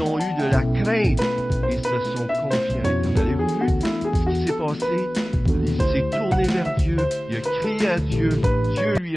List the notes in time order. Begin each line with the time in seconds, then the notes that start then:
0.06 D5 F#5, closed hi-hat
0.20 F#5 A5, closed hi-hat
0.39 E5 G5, snare, closed hi-hat
0.50 B1 B2 B3 C#4 E4, kick, closed hi-hat
0.54 A4
0.85 closed hi-hat
1.04 A1, kick, closed hi-hat
1.17 B4, closed hi-hat
1.22 finger snap, snare
1.38 muted fretless electric bass stroke, closed hi-hat
1.50 B1, kick, closed hi-hat
1.63 C5
1.71 closed hi-hat
1.83 B4, closed hi-hat
2.05 snare, closed hi-hat
2.16 closed hi-hat
2.29 E5
2.35 closed hi-hat
2.51 C5, finger snap, snare, closed hi-hat
2.70 B1, closed hi-hat
2.81 F2 B2 B3 C#4 E4 C#5, closed hi-hat
2.86 F#4
3.03 snare, closed hi-hat
3.14 E2 E3 B3 D4 F#4 A4, kick, closed hi-hat
3.19 G#4
3.25 A4
3.39 G#4
3.48 closed hi-hat
3.61 F#4
3.68 D2, kick, closed hi-hat
3.81 E4, closed hi-hat
3.85 finger snap, snare
4.01 G#4, muted fretless electric bass stroke, closed hi-hat
4.13 E2, kick, closed hi-hat
4.26 F#4
4.35 closed hi-hat
4.47 A4, closed hi-hat
4.68 snare, closed hi-hat
4.80 B4, closed hi-hat
4.98 closed hi-hat
5.15 finger snap, snare, closed hi-hat
5.33 B1, kick, closed hi-hat
5.45 D#2 E3 B3 D4 F#4, kick, closed hi-hat
5.50 A4
5.67 snare, closed hi-hat
5.78 D2 D3 A3 E4 G4 C5, kick, closed hi-hat
5.82 C5
6.12 E5, closed hi-hat
6.31 C2 F#5, kick, closed hi-hat
6.44 closed hi-hat
6.49 finger snap, snare
6.65 E5, muted fretless electric bass stroke, closed hi-hat
6.77 D2, kick, closed hi-hat
6.98 C5, closed hi-hat
7.11 closed hi-hat
7.32 snare, closed hi-hat
7.44 B4, closed hi-hat
7.62 A4, closed hi-hat
7.79 finger snap, snare, closed hi-hat
7.97 D2, closed hi-hat
8.09 A#1 D3 A3 E4 G4, closed hi-hat
8.14 A4
8.31 snare, closed hi-hat
8.42 A1 A2 A3 D4 G4 B4, kick, closed hi-hat
8.46 B4
8.64 closed hi-hat
8.76 C#5, closed hi-hat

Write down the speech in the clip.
ont eu de la crainte et se sont confiés à l'Éternel. Avez-vous vu ce qui s'est passé? Il s'est tourné vers Dieu, il a crié à Dieu, Dieu lui